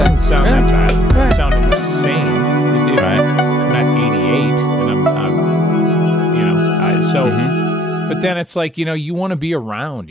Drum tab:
HH |x-xxxxx-|--------|--------|--------|
SD |----o---|--------|--------|--------|
BD |o----oo-|--------|--------|--------|

HH |--------|
SD |--------|
BD |--------|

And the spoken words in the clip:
doesn't sound Yeah. that bad. It Doesn't Right, sound right. insane. It, it Right. I'm not 88, and I'm, I'm you know, I, so. Mm-hmm. But then it's like you know you want to be around.